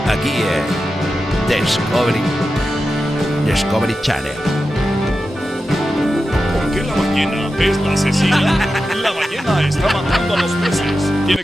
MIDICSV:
0, 0, Header, 1, 6, 480
1, 0, Start_track
1, 0, Tempo, 625000
1, 60, Time_signature, 4, 2, 24, 8
1, 8726, End_track
2, 0, Start_track
2, 0, Title_t, "Transistor combo organ"
2, 0, Program_c, 0, 18
2, 27, Note_on_c, 0, 66, 118
2, 30, Note_on_c, 0, 74, 120
2, 36, Note_on_c, 0, 69, 105
2, 206, Note_off_c, 0, 66, 0
2, 208, Note_off_c, 0, 74, 0
2, 211, Note_off_c, 0, 69, 0
2, 271, Note_on_c, 0, 76, 98
2, 274, Note_on_c, 0, 69, 84
2, 289, Note_on_c, 0, 66, 86
2, 448, Note_off_c, 0, 76, 0
2, 450, Note_off_c, 0, 69, 0
2, 457, Note_off_c, 0, 66, 0
2, 518, Note_on_c, 0, 74, 96
2, 522, Note_on_c, 0, 69, 77
2, 523, Note_on_c, 0, 66, 83
2, 691, Note_off_c, 0, 74, 0
2, 693, Note_off_c, 0, 69, 0
2, 694, Note_off_c, 0, 66, 0
2, 754, Note_on_c, 0, 66, 88
2, 756, Note_on_c, 0, 72, 97
2, 767, Note_on_c, 0, 69, 86
2, 929, Note_off_c, 0, 66, 0
2, 930, Note_off_c, 0, 72, 0
2, 936, Note_off_c, 0, 69, 0
2, 966, Note_on_c, 0, 74, 89
2, 967, Note_on_c, 0, 69, 74
2, 976, Note_on_c, 0, 66, 84
2, 1155, Note_off_c, 0, 74, 0
2, 1156, Note_off_c, 0, 69, 0
2, 1160, Note_off_c, 0, 66, 0
2, 1227, Note_on_c, 0, 66, 102
2, 1233, Note_on_c, 0, 69, 93
2, 1237, Note_on_c, 0, 72, 117
2, 1406, Note_off_c, 0, 66, 0
2, 1409, Note_off_c, 0, 69, 0
2, 1411, Note_off_c, 0, 72, 0
2, 1460, Note_on_c, 0, 69, 98
2, 1462, Note_on_c, 0, 66, 108
2, 1462, Note_on_c, 0, 76, 122
2, 1642, Note_off_c, 0, 69, 0
2, 1643, Note_off_c, 0, 66, 0
2, 1643, Note_off_c, 0, 76, 0
2, 1712, Note_on_c, 0, 66, 87
2, 1712, Note_on_c, 0, 69, 78
2, 1714, Note_on_c, 0, 74, 90
2, 1888, Note_off_c, 0, 66, 0
2, 1888, Note_off_c, 0, 69, 0
2, 1889, Note_off_c, 0, 74, 0
2, 1952, Note_on_c, 0, 69, 110
2, 1954, Note_on_c, 0, 74, 102
2, 1959, Note_on_c, 0, 78, 122
2, 2128, Note_off_c, 0, 69, 0
2, 2129, Note_off_c, 0, 74, 0
2, 2131, Note_off_c, 0, 78, 0
2, 2201, Note_on_c, 0, 78, 94
2, 2202, Note_on_c, 0, 74, 78
2, 2205, Note_on_c, 0, 69, 88
2, 2372, Note_off_c, 0, 78, 0
2, 2373, Note_off_c, 0, 74, 0
2, 2374, Note_off_c, 0, 69, 0
2, 2414, Note_on_c, 0, 69, 84
2, 2414, Note_on_c, 0, 74, 78
2, 2421, Note_on_c, 0, 78, 95
2, 2599, Note_off_c, 0, 69, 0
2, 2599, Note_off_c, 0, 74, 0
2, 2602, Note_off_c, 0, 78, 0
2, 2683, Note_on_c, 0, 76, 97
2, 2702, Note_on_c, 0, 74, 76
2, 2703, Note_on_c, 0, 69, 87
2, 2853, Note_off_c, 0, 76, 0
2, 2863, Note_off_c, 0, 69, 0
2, 2863, Note_off_c, 0, 74, 0
2, 2923, Note_on_c, 0, 74, 99
2, 2925, Note_on_c, 0, 69, 110
2, 2926, Note_on_c, 0, 78, 121
2, 3093, Note_off_c, 0, 74, 0
2, 3094, Note_off_c, 0, 69, 0
2, 3095, Note_off_c, 0, 78, 0
2, 3106, Note_on_c, 0, 69, 87
2, 3121, Note_on_c, 0, 74, 77
2, 3125, Note_on_c, 0, 78, 93
2, 3304, Note_off_c, 0, 69, 0
2, 3312, Note_off_c, 0, 74, 0
2, 3314, Note_off_c, 0, 78, 0
2, 3345, Note_on_c, 0, 69, 118
2, 3351, Note_on_c, 0, 78, 119
2, 3355, Note_on_c, 0, 74, 98
2, 3544, Note_off_c, 0, 69, 0
2, 3547, Note_off_c, 0, 78, 0
2, 3549, Note_off_c, 0, 74, 0
2, 3608, Note_on_c, 0, 69, 85
2, 3617, Note_on_c, 0, 74, 77
2, 3618, Note_on_c, 0, 81, 97
2, 3796, Note_off_c, 0, 69, 0
2, 3800, Note_off_c, 0, 74, 0
2, 3801, Note_off_c, 0, 81, 0
2, 3850, Note_on_c, 0, 74, 107
2, 3851, Note_on_c, 0, 81, 122
2, 3862, Note_on_c, 0, 69, 116
2, 4037, Note_off_c, 0, 74, 0
2, 4037, Note_off_c, 0, 81, 0
2, 4043, Note_off_c, 0, 69, 0
2, 4113, Note_on_c, 0, 74, 83
2, 4119, Note_on_c, 0, 78, 95
2, 4120, Note_on_c, 0, 69, 87
2, 4288, Note_off_c, 0, 74, 0
2, 4291, Note_off_c, 0, 78, 0
2, 4292, Note_off_c, 0, 69, 0
2, 4363, Note_on_c, 0, 69, 81
2, 4363, Note_on_c, 0, 78, 95
2, 4366, Note_on_c, 0, 74, 79
2, 4533, Note_off_c, 0, 69, 0
2, 4533, Note_off_c, 0, 78, 0
2, 4535, Note_off_c, 0, 74, 0
2, 4573, Note_on_c, 0, 74, 82
2, 4579, Note_on_c, 0, 69, 94
2, 4586, Note_on_c, 0, 78, 103
2, 4758, Note_off_c, 0, 74, 0
2, 4761, Note_off_c, 0, 69, 0
2, 4765, Note_off_c, 0, 78, 0
2, 4807, Note_on_c, 0, 69, 107
2, 4823, Note_on_c, 0, 78, 126
2, 4831, Note_on_c, 0, 74, 99
2, 4995, Note_off_c, 0, 69, 0
2, 5003, Note_off_c, 0, 78, 0
2, 5007, Note_off_c, 0, 74, 0
2, 5059, Note_on_c, 0, 69, 90
2, 5060, Note_on_c, 0, 74, 81
2, 5068, Note_on_c, 0, 78, 95
2, 5242, Note_off_c, 0, 69, 0
2, 5242, Note_off_c, 0, 74, 0
2, 5246, Note_off_c, 0, 78, 0
2, 5300, Note_on_c, 0, 76, 126
2, 5304, Note_on_c, 0, 74, 105
2, 5310, Note_on_c, 0, 69, 107
2, 5482, Note_off_c, 0, 76, 0
2, 5484, Note_off_c, 0, 74, 0
2, 5487, Note_off_c, 0, 69, 0
2, 5565, Note_on_c, 0, 76, 96
2, 5567, Note_on_c, 0, 74, 81
2, 5573, Note_on_c, 0, 69, 91
2, 5735, Note_off_c, 0, 74, 0
2, 5735, Note_off_c, 0, 76, 0
2, 5739, Note_off_c, 0, 69, 0
2, 5776, Note_on_c, 0, 74, 101
2, 5786, Note_on_c, 0, 79, 127
2, 5787, Note_on_c, 0, 67, 118
2, 5960, Note_off_c, 0, 74, 0
2, 5965, Note_off_c, 0, 79, 0
2, 5966, Note_off_c, 0, 67, 0
2, 6022, Note_on_c, 0, 67, 88
2, 6032, Note_on_c, 0, 74, 86
2, 6033, Note_on_c, 0, 76, 101
2, 6203, Note_off_c, 0, 67, 0
2, 6208, Note_off_c, 0, 74, 0
2, 6208, Note_off_c, 0, 76, 0
2, 6283, Note_on_c, 0, 67, 86
2, 6300, Note_on_c, 0, 79, 100
2, 6306, Note_on_c, 0, 74, 79
2, 6454, Note_off_c, 0, 67, 0
2, 6462, Note_off_c, 0, 79, 0
2, 6465, Note_off_c, 0, 74, 0
2, 6528, Note_on_c, 0, 79, 104
2, 6534, Note_on_c, 0, 67, 91
2, 6534, Note_on_c, 0, 74, 84
2, 6696, Note_off_c, 0, 79, 0
2, 6699, Note_off_c, 0, 67, 0
2, 6699, Note_off_c, 0, 74, 0
2, 6783, Note_on_c, 0, 67, 104
2, 6783, Note_on_c, 0, 79, 127
2, 6787, Note_on_c, 0, 74, 100
2, 6943, Note_off_c, 0, 67, 0
2, 6943, Note_off_c, 0, 79, 0
2, 6946, Note_off_c, 0, 74, 0
2, 6975, Note_on_c, 0, 81, 91
2, 6981, Note_on_c, 0, 67, 83
2, 6983, Note_on_c, 0, 74, 80
2, 7160, Note_off_c, 0, 81, 0
2, 7163, Note_off_c, 0, 67, 0
2, 7164, Note_off_c, 0, 74, 0
2, 7251, Note_on_c, 0, 67, 112
2, 7251, Note_on_c, 0, 79, 127
2, 7252, Note_on_c, 0, 74, 102
2, 7418, Note_off_c, 0, 67, 0
2, 7418, Note_off_c, 0, 74, 0
2, 7418, Note_off_c, 0, 79, 0
2, 7474, Note_on_c, 0, 67, 86
2, 7480, Note_on_c, 0, 79, 94
2, 7487, Note_on_c, 0, 74, 80
2, 7650, Note_off_c, 0, 67, 0
2, 7653, Note_off_c, 0, 79, 0
2, 7656, Note_off_c, 0, 74, 0
2, 7716, Note_on_c, 0, 72, 108
2, 7722, Note_on_c, 0, 77, 127
2, 7725, Note_on_c, 0, 65, 118
2, 7891, Note_off_c, 0, 72, 0
2, 7894, Note_off_c, 0, 77, 0
2, 7895, Note_off_c, 0, 65, 0
2, 7977, Note_on_c, 0, 65, 88
2, 7980, Note_on_c, 0, 72, 81
2, 7987, Note_on_c, 0, 77, 95
2, 8142, Note_off_c, 0, 65, 0
2, 8143, Note_off_c, 0, 72, 0
2, 8147, Note_off_c, 0, 77, 0
2, 8228, Note_on_c, 0, 67, 86
2, 8230, Note_on_c, 0, 79, 94
2, 8240, Note_on_c, 0, 74, 77
2, 8387, Note_off_c, 0, 67, 0
2, 8388, Note_off_c, 0, 79, 0
2, 8393, Note_off_c, 0, 74, 0
2, 8472, Note_on_c, 0, 67, 89
2, 8478, Note_on_c, 0, 79, 95
2, 8480, Note_on_c, 0, 74, 78
2, 8630, Note_off_c, 0, 67, 0
2, 8633, Note_off_c, 0, 79, 0
2, 8634, Note_off_c, 0, 74, 0
2, 8687, Note_on_c, 0, 74, 100
2, 8695, Note_on_c, 0, 67, 106
2, 8700, Note_on_c, 0, 81, 120
2, 8726, Note_off_c, 0, 67, 0
2, 8726, Note_off_c, 0, 74, 0
2, 8726, Note_off_c, 0, 81, 0
2, 8726, End_track
3, 0, Start_track
3, 0, Title_t, "Overdriven electric guitar"
3, 0, Program_c, 1, 29
3, 71, Note_on_c, 1, 50, 104
3, 79, Note_on_c, 1, 57, 110
3, 81, Note_on_c, 1, 62, 114
3, 91, Note_on_c, 1, 66, 103
3, 297, Note_off_c, 1, 50, 0
3, 306, Note_off_c, 1, 57, 0
3, 306, Note_on_c, 1, 50, 87
3, 313, Note_off_c, 1, 62, 0
3, 315, Note_off_c, 1, 66, 0
3, 315, Note_on_c, 1, 57, 85
3, 322, Note_on_c, 1, 62, 87
3, 324, Note_on_c, 1, 66, 100
3, 527, Note_off_c, 1, 50, 0
3, 536, Note_on_c, 1, 50, 90
3, 543, Note_off_c, 1, 57, 0
3, 544, Note_off_c, 1, 62, 0
3, 552, Note_on_c, 1, 57, 85
3, 553, Note_on_c, 1, 62, 89
3, 555, Note_off_c, 1, 66, 0
3, 564, Note_on_c, 1, 66, 106
3, 774, Note_off_c, 1, 50, 0
3, 783, Note_on_c, 1, 50, 91
3, 786, Note_off_c, 1, 57, 0
3, 787, Note_off_c, 1, 62, 0
3, 795, Note_off_c, 1, 66, 0
3, 795, Note_on_c, 1, 57, 104
3, 796, Note_on_c, 1, 62, 106
3, 804, Note_on_c, 1, 66, 106
3, 1004, Note_off_c, 1, 50, 0
3, 1013, Note_on_c, 1, 50, 82
3, 1014, Note_off_c, 1, 57, 0
3, 1022, Note_off_c, 1, 62, 0
3, 1023, Note_on_c, 1, 57, 89
3, 1030, Note_off_c, 1, 66, 0
3, 1031, Note_on_c, 1, 62, 103
3, 1039, Note_on_c, 1, 66, 91
3, 1252, Note_off_c, 1, 50, 0
3, 1260, Note_off_c, 1, 57, 0
3, 1262, Note_on_c, 1, 50, 104
3, 1270, Note_off_c, 1, 62, 0
3, 1270, Note_on_c, 1, 57, 105
3, 1276, Note_off_c, 1, 66, 0
3, 1279, Note_on_c, 1, 62, 103
3, 1285, Note_on_c, 1, 66, 113
3, 1514, Note_off_c, 1, 50, 0
3, 1523, Note_on_c, 1, 50, 88
3, 1524, Note_off_c, 1, 57, 0
3, 1531, Note_off_c, 1, 66, 0
3, 1532, Note_off_c, 1, 62, 0
3, 1533, Note_on_c, 1, 57, 85
3, 1540, Note_on_c, 1, 62, 98
3, 1541, Note_on_c, 1, 66, 90
3, 1729, Note_off_c, 1, 50, 0
3, 1735, Note_off_c, 1, 57, 0
3, 1738, Note_on_c, 1, 50, 95
3, 1744, Note_on_c, 1, 57, 87
3, 1745, Note_off_c, 1, 62, 0
3, 1752, Note_off_c, 1, 66, 0
3, 1754, Note_on_c, 1, 62, 92
3, 1761, Note_on_c, 1, 66, 98
3, 1963, Note_off_c, 1, 50, 0
3, 1966, Note_off_c, 1, 57, 0
3, 1971, Note_off_c, 1, 62, 0
3, 1975, Note_off_c, 1, 66, 0
3, 1986, Note_on_c, 1, 50, 110
3, 1989, Note_on_c, 1, 57, 107
3, 2000, Note_on_c, 1, 62, 106
3, 2694, Note_off_c, 1, 50, 0
3, 2695, Note_off_c, 1, 57, 0
3, 2701, Note_off_c, 1, 62, 0
3, 2703, Note_on_c, 1, 55, 91
3, 2712, Note_on_c, 1, 62, 105
3, 2720, Note_on_c, 1, 67, 104
3, 2933, Note_off_c, 1, 55, 0
3, 2937, Note_off_c, 1, 62, 0
3, 2941, Note_off_c, 1, 67, 0
3, 3428, Note_on_c, 1, 50, 69
3, 3438, Note_on_c, 1, 57, 73
3, 3615, Note_off_c, 1, 50, 0
3, 3619, Note_off_c, 1, 57, 0
3, 3648, Note_on_c, 1, 48, 96
3, 3658, Note_on_c, 1, 55, 101
3, 3665, Note_on_c, 1, 60, 106
3, 3885, Note_off_c, 1, 48, 0
3, 3890, Note_off_c, 1, 55, 0
3, 3894, Note_off_c, 1, 60, 0
3, 4370, Note_on_c, 1, 50, 94
3, 4385, Note_on_c, 1, 57, 106
3, 4389, Note_on_c, 1, 62, 108
3, 4606, Note_off_c, 1, 50, 0
3, 4614, Note_off_c, 1, 57, 0
3, 4616, Note_off_c, 1, 62, 0
3, 4622, Note_on_c, 1, 57, 71
3, 4625, Note_on_c, 1, 50, 66
3, 4811, Note_off_c, 1, 57, 0
3, 4813, Note_off_c, 1, 50, 0
3, 4855, Note_on_c, 1, 53, 98
3, 4863, Note_on_c, 1, 60, 109
3, 4867, Note_on_c, 1, 65, 113
3, 5089, Note_off_c, 1, 53, 0
3, 5093, Note_off_c, 1, 60, 0
3, 5095, Note_off_c, 1, 65, 0
3, 5097, Note_on_c, 1, 50, 73
3, 5100, Note_on_c, 1, 57, 73
3, 5289, Note_off_c, 1, 50, 0
3, 5291, Note_off_c, 1, 57, 0
3, 5331, Note_on_c, 1, 55, 97
3, 5340, Note_on_c, 1, 62, 98
3, 5344, Note_on_c, 1, 67, 104
3, 5567, Note_off_c, 1, 55, 0
3, 5571, Note_off_c, 1, 62, 0
3, 5573, Note_off_c, 1, 67, 0
3, 5589, Note_on_c, 1, 50, 66
3, 5591, Note_on_c, 1, 57, 74
3, 5775, Note_off_c, 1, 50, 0
3, 5776, Note_off_c, 1, 57, 0
3, 5821, Note_on_c, 1, 43, 104
3, 5832, Note_on_c, 1, 50, 110
3, 5837, Note_on_c, 1, 55, 111
3, 6532, Note_off_c, 1, 43, 0
3, 6538, Note_off_c, 1, 50, 0
3, 6540, Note_off_c, 1, 55, 0
3, 6552, Note_on_c, 1, 48, 89
3, 6555, Note_on_c, 1, 55, 97
3, 6564, Note_on_c, 1, 60, 104
3, 6778, Note_off_c, 1, 48, 0
3, 6779, Note_off_c, 1, 55, 0
3, 6783, Note_off_c, 1, 60, 0
3, 7284, Note_on_c, 1, 43, 67
3, 7286, Note_on_c, 1, 50, 77
3, 7463, Note_off_c, 1, 43, 0
3, 7464, Note_off_c, 1, 50, 0
3, 7517, Note_on_c, 1, 41, 95
3, 7527, Note_on_c, 1, 48, 96
3, 7533, Note_on_c, 1, 53, 108
3, 7741, Note_off_c, 1, 41, 0
3, 7765, Note_off_c, 1, 48, 0
3, 7765, Note_off_c, 1, 53, 0
3, 7765, Note_on_c, 1, 53, 102
3, 7772, Note_on_c, 1, 60, 97
3, 7781, Note_on_c, 1, 65, 114
3, 8225, Note_off_c, 1, 53, 0
3, 8229, Note_off_c, 1, 60, 0
3, 8233, Note_off_c, 1, 65, 0
3, 8233, Note_on_c, 1, 43, 94
3, 8235, Note_on_c, 1, 50, 95
3, 8248, Note_on_c, 1, 55, 107
3, 8700, Note_off_c, 1, 43, 0
3, 8701, Note_off_c, 1, 50, 0
3, 8708, Note_off_c, 1, 55, 0
3, 8726, End_track
4, 0, Start_track
4, 0, Title_t, "Fingered electric bass"
4, 0, Program_c, 2, 33
4, 44, Note_on_c, 2, 38, 102
4, 513, Note_off_c, 2, 38, 0
4, 531, Note_on_c, 2, 42, 91
4, 996, Note_off_c, 2, 42, 0
4, 1015, Note_on_c, 2, 45, 96
4, 1478, Note_off_c, 2, 45, 0
4, 1508, Note_on_c, 2, 47, 83
4, 1734, Note_off_c, 2, 47, 0
4, 1743, Note_on_c, 2, 48, 87
4, 1964, Note_off_c, 2, 48, 0
4, 1969, Note_on_c, 2, 38, 103
4, 2662, Note_off_c, 2, 38, 0
4, 2701, Note_on_c, 2, 43, 93
4, 2922, Note_off_c, 2, 43, 0
4, 3421, Note_on_c, 2, 38, 77
4, 3642, Note_off_c, 2, 38, 0
4, 3651, Note_on_c, 2, 36, 102
4, 3877, Note_off_c, 2, 36, 0
4, 4370, Note_on_c, 2, 38, 99
4, 4596, Note_off_c, 2, 38, 0
4, 4619, Note_on_c, 2, 38, 86
4, 4842, Note_off_c, 2, 38, 0
4, 4856, Note_on_c, 2, 41, 99
4, 5080, Note_off_c, 2, 41, 0
4, 5084, Note_on_c, 2, 38, 80
4, 5313, Note_off_c, 2, 38, 0
4, 5334, Note_on_c, 2, 43, 91
4, 5559, Note_off_c, 2, 43, 0
4, 5575, Note_on_c, 2, 38, 80
4, 5799, Note_off_c, 2, 38, 0
4, 5826, Note_on_c, 2, 31, 105
4, 6511, Note_off_c, 2, 31, 0
4, 6548, Note_on_c, 2, 36, 97
4, 6766, Note_off_c, 2, 36, 0
4, 7261, Note_on_c, 2, 31, 79
4, 7483, Note_off_c, 2, 31, 0
4, 7510, Note_on_c, 2, 29, 95
4, 7728, Note_off_c, 2, 29, 0
4, 7747, Note_on_c, 2, 41, 102
4, 8193, Note_off_c, 2, 41, 0
4, 8237, Note_on_c, 2, 31, 96
4, 8678, Note_off_c, 2, 31, 0
4, 8726, End_track
5, 0, Start_track
5, 0, Title_t, "Muted overdriven electric guitar strokes"
5, 3901, Note_on_c, 9, 29, 62
5, 3977, Note_off_c, 9, 29, 0
5, 8726, End_track
6, 0, Start_track
6, 0, Title_t, "Drums"
6, 39, Note_on_c, 9, 38, 65
6, 45, Note_on_c, 9, 36, 112
6, 116, Note_off_c, 9, 38, 0
6, 122, Note_off_c, 9, 36, 0
6, 160, Note_on_c, 9, 54, 85
6, 237, Note_off_c, 9, 54, 0
6, 278, Note_on_c, 9, 54, 85
6, 280, Note_on_c, 9, 38, 75
6, 355, Note_off_c, 9, 54, 0
6, 357, Note_off_c, 9, 38, 0
6, 394, Note_on_c, 9, 54, 31
6, 471, Note_off_c, 9, 54, 0
6, 516, Note_on_c, 9, 54, 103
6, 531, Note_on_c, 9, 38, 80
6, 593, Note_off_c, 9, 54, 0
6, 608, Note_off_c, 9, 38, 0
6, 643, Note_on_c, 9, 54, 31
6, 720, Note_off_c, 9, 54, 0
6, 770, Note_on_c, 9, 38, 79
6, 847, Note_off_c, 9, 38, 0
6, 1008, Note_on_c, 9, 36, 113
6, 1013, Note_on_c, 9, 38, 87
6, 1084, Note_off_c, 9, 36, 0
6, 1090, Note_off_c, 9, 38, 0
6, 1129, Note_on_c, 9, 38, 78
6, 1206, Note_off_c, 9, 38, 0
6, 1233, Note_on_c, 9, 54, 83
6, 1242, Note_on_c, 9, 38, 106
6, 1310, Note_off_c, 9, 54, 0
6, 1319, Note_off_c, 9, 38, 0
6, 1363, Note_on_c, 9, 38, 86
6, 1440, Note_off_c, 9, 38, 0
6, 1477, Note_on_c, 9, 38, 103
6, 1485, Note_on_c, 9, 54, 104
6, 1554, Note_off_c, 9, 38, 0
6, 1562, Note_off_c, 9, 54, 0
6, 1603, Note_on_c, 9, 38, 92
6, 1612, Note_on_c, 9, 54, 30
6, 1680, Note_off_c, 9, 38, 0
6, 1689, Note_off_c, 9, 54, 0
6, 1723, Note_on_c, 9, 54, 78
6, 1726, Note_on_c, 9, 38, 107
6, 1799, Note_off_c, 9, 54, 0
6, 1803, Note_off_c, 9, 38, 0
6, 1845, Note_on_c, 9, 38, 98
6, 1922, Note_off_c, 9, 38, 0
6, 1964, Note_on_c, 9, 49, 116
6, 1969, Note_on_c, 9, 36, 108
6, 2041, Note_off_c, 9, 49, 0
6, 2046, Note_off_c, 9, 36, 0
6, 2210, Note_on_c, 9, 46, 62
6, 2287, Note_off_c, 9, 46, 0
6, 2343, Note_on_c, 9, 38, 35
6, 2420, Note_off_c, 9, 38, 0
6, 2449, Note_on_c, 9, 54, 97
6, 2454, Note_on_c, 9, 46, 88
6, 2460, Note_on_c, 9, 38, 114
6, 2526, Note_off_c, 9, 54, 0
6, 2531, Note_off_c, 9, 46, 0
6, 2537, Note_off_c, 9, 38, 0
6, 2694, Note_on_c, 9, 36, 106
6, 2696, Note_on_c, 9, 46, 60
6, 2770, Note_off_c, 9, 36, 0
6, 2773, Note_off_c, 9, 46, 0
6, 2922, Note_on_c, 9, 46, 86
6, 2999, Note_off_c, 9, 46, 0
6, 3179, Note_on_c, 9, 46, 69
6, 3256, Note_off_c, 9, 46, 0
6, 3302, Note_on_c, 9, 38, 35
6, 3379, Note_off_c, 9, 38, 0
6, 3413, Note_on_c, 9, 46, 81
6, 3419, Note_on_c, 9, 38, 120
6, 3428, Note_on_c, 9, 54, 90
6, 3489, Note_off_c, 9, 46, 0
6, 3496, Note_off_c, 9, 38, 0
6, 3504, Note_off_c, 9, 54, 0
6, 3656, Note_on_c, 9, 36, 104
6, 3661, Note_on_c, 9, 46, 57
6, 3733, Note_off_c, 9, 36, 0
6, 3738, Note_off_c, 9, 46, 0
6, 3896, Note_on_c, 9, 36, 105
6, 3897, Note_on_c, 9, 46, 79
6, 3972, Note_off_c, 9, 36, 0
6, 3973, Note_off_c, 9, 46, 0
6, 4140, Note_on_c, 9, 46, 64
6, 4217, Note_off_c, 9, 46, 0
6, 4380, Note_on_c, 9, 46, 85
6, 4386, Note_on_c, 9, 38, 117
6, 4390, Note_on_c, 9, 54, 90
6, 4457, Note_off_c, 9, 46, 0
6, 4463, Note_off_c, 9, 38, 0
6, 4466, Note_off_c, 9, 54, 0
6, 4624, Note_on_c, 9, 46, 63
6, 4701, Note_off_c, 9, 46, 0
6, 4858, Note_on_c, 9, 36, 111
6, 4862, Note_on_c, 9, 46, 85
6, 4934, Note_off_c, 9, 36, 0
6, 4939, Note_off_c, 9, 46, 0
6, 5105, Note_on_c, 9, 46, 69
6, 5182, Note_off_c, 9, 46, 0
6, 5240, Note_on_c, 9, 38, 33
6, 5317, Note_off_c, 9, 38, 0
6, 5348, Note_on_c, 9, 46, 94
6, 5350, Note_on_c, 9, 54, 95
6, 5354, Note_on_c, 9, 38, 120
6, 5425, Note_off_c, 9, 46, 0
6, 5427, Note_off_c, 9, 54, 0
6, 5431, Note_off_c, 9, 38, 0
6, 5590, Note_on_c, 9, 46, 64
6, 5667, Note_off_c, 9, 46, 0
6, 5824, Note_on_c, 9, 36, 104
6, 5832, Note_on_c, 9, 46, 90
6, 5901, Note_off_c, 9, 36, 0
6, 5909, Note_off_c, 9, 46, 0
6, 6069, Note_on_c, 9, 46, 66
6, 6146, Note_off_c, 9, 46, 0
6, 6310, Note_on_c, 9, 46, 91
6, 6316, Note_on_c, 9, 38, 113
6, 6319, Note_on_c, 9, 54, 90
6, 6387, Note_off_c, 9, 46, 0
6, 6393, Note_off_c, 9, 38, 0
6, 6396, Note_off_c, 9, 54, 0
6, 6547, Note_on_c, 9, 36, 106
6, 6556, Note_on_c, 9, 46, 67
6, 6624, Note_off_c, 9, 36, 0
6, 6633, Note_off_c, 9, 46, 0
6, 6791, Note_on_c, 9, 46, 85
6, 6868, Note_off_c, 9, 46, 0
6, 7031, Note_on_c, 9, 46, 66
6, 7107, Note_off_c, 9, 46, 0
6, 7167, Note_on_c, 9, 38, 35
6, 7244, Note_off_c, 9, 38, 0
6, 7269, Note_on_c, 9, 46, 84
6, 7273, Note_on_c, 9, 54, 80
6, 7275, Note_on_c, 9, 38, 121
6, 7345, Note_off_c, 9, 46, 0
6, 7350, Note_off_c, 9, 54, 0
6, 7351, Note_off_c, 9, 38, 0
6, 7510, Note_on_c, 9, 36, 101
6, 7516, Note_on_c, 9, 46, 59
6, 7587, Note_off_c, 9, 36, 0
6, 7592, Note_off_c, 9, 46, 0
6, 7744, Note_on_c, 9, 46, 81
6, 7750, Note_on_c, 9, 36, 112
6, 7821, Note_off_c, 9, 46, 0
6, 7826, Note_off_c, 9, 36, 0
6, 7998, Note_on_c, 9, 46, 62
6, 8075, Note_off_c, 9, 46, 0
6, 8120, Note_on_c, 9, 38, 37
6, 8197, Note_off_c, 9, 38, 0
6, 8223, Note_on_c, 9, 54, 74
6, 8227, Note_on_c, 9, 46, 85
6, 8233, Note_on_c, 9, 38, 116
6, 8300, Note_off_c, 9, 54, 0
6, 8304, Note_off_c, 9, 46, 0
6, 8310, Note_off_c, 9, 38, 0
6, 8473, Note_on_c, 9, 46, 60
6, 8550, Note_off_c, 9, 46, 0
6, 8726, End_track
0, 0, End_of_file